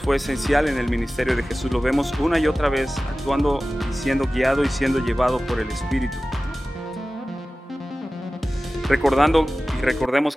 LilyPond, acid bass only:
\new Staff \with { instrumentName = "Acid bass" } { \clef bass \time 4/4 \key f \major \tempo 4 = 143 f16 f16 a8 c'16 f16 f16 r8 c'16 r16 f16 f16 f16 c'16 f'16 | f16 r16 f16 f'16 ges'16 r16 f16 f16 f16 r8. f16 f'16 r8 | f16 f16 a8 c'16 f16 f16 r8 c'16 r16 f16 f16 f'16 f16 f16 | f16 r16 f16 f'16 ges'16 r16 f16 f16 f16 r8. f16 f'16 r8 |
f16 f16 a8 c'16 f16 f16 r8 c'16 f16 c'16 f16 f16 ges16 f16 | f16 r16 f16 f'16 ges'16 r16 f16 f16 f16 r8. f16 f'16 r8 | }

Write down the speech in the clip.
fue esencial en el ministerio de Jesús. Lo vemos una y otra vez actuando y siendo guiado y siendo llevado por el Espíritu. Recordando y recordemos